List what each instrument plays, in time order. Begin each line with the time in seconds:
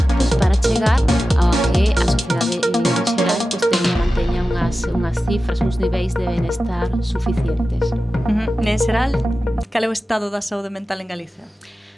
0.09 synth stab F3 A#3 C#4, synth arpeggio sound A#3, closed hi-hat
0.20 detuned saw bass A#1, open hi-hat
0.31 detuned saw bass A#1, synth arpeggio sound A#4, closed hi-hat, mid tom
0.42 synth arpeggio sound A#3, kick, closed hi-hat
0.54 closed hi-hat
0.64 detuned saw bass A#1, synth arpeggio sound A#4, open hi-hat
0.76 synth arpeggio sound A#3, closed hi-hat
0.86 kick, closed hi-hat
0.98 detuned saw bass G#1, synth arpeggio sound A#4, closed hi-hat
1.08 synth stab F3 A#3 C#4, synth arpeggio sound A#3, kick, open hi-hat, mid tom
1.20 detuned saw bass A#1, closed hi-hat
1.30 synth arpeggio sound A#4, kick, closed hi-hat
1.42 detuned saw bass A#1, synth arpeggio sound A#3, closed hi-hat
1.52 synth stab F3 A#3 C#4, open hi-hat
1.64 detuned saw bass A#1, synth arpeggio sound A#4, closed hi-hat
1.75 synth arpeggio sound A#3, kick, closed hi-hat
1.86 closed hi-hat
1.97 detuned saw bass A#1, synth arpeggio sound A#4, open hi-hat
2.08 detuned saw bass A#1, synth arpeggio sound A#3, closed hi-hat, mid tom
2.19 closed hi-hat
2.30 synth arpeggio sound A#4, closed hi-hat, mid tom
2.41 synth arpeggio sound A#3, open hi-hat
2.52 closed hi-hat
2.63 synth arpeggio sound A#4, closed hi-hat
2.74 synth arpeggio sound A#3, closed hi-hat
2.85 synth stab F3 A#3 C#4, open hi-hat, mid tom
2.96 synth arpeggio sound A#4, closed hi-hat
3.07 synth arpeggio sound A#3, closed hi-hat
3.18 synth stab F3 A#3 C#4, closed hi-hat
3.29 synth arpeggio sound G#3, open hi-hat
3.40 synth arpeggio sound A#3, closed hi-hat
3.51 closed hi-hat
3.62 synth arpeggio sound A#4, closed hi-hat
3.73 synth arpeggio sound F4, snare, open hi-hat
3.84 snare, closed hi-hat, mid tom
3.95 detuned saw bass A#1, synth arpeggio sound A#3, crash, impact
4.17 synth arpeggio sound A#4
4.29 synth arpeggio sound A#3
4.51 synth arpeggio sound A#4
4.61 synth arpeggio sound A#3, mid tom
4.84 synth arpeggio sound A#4
4.95 synth arpeggio sound A#3
5.17 synth arpeggio sound A#4
5.28 synth arpeggio sound A#3
5.50 synth arpeggio sound A#4
5.61 synth arpeggio sound A#3, mid tom
5.83 synth arpeggio sound A#4
5.94 synth arpeggio sound A#3
6.16 synth arpeggio sound A#4
6.27 synth arpeggio sound A#3
6.38 mid tom
6.49 synth arpeggio sound A#4
6.60 synth arpeggio sound A#3
6.82 synth arpeggio sound A#4
6.93 synth arpeggio sound A#3
7.15 synth arpeggio sound A#4
7.26 synth arpeggio sound A#3
7.37 mid tom
7.48 synth arpeggio sound A#4
7.59 synth arpeggio sound A#3
7.82 synth arpeggio sound A#4
7.92 synth arpeggio sound A#3
8.14 synth arpeggio sound A#4, mid tom
8.26 synth arpeggio sound A#3
8.48 synth arpeggio sound A#4
8.58 synth arpeggio sound A#3
8.80 synth arpeggio sound A#4
8.92 synth arpeggio sound A#3
9.14 synth arpeggio sound A#4, mid tom
9.25 synth arpeggio sound A#3
9.47 synth arpeggio sound A#4
9.58 synth arpeggio sound A#3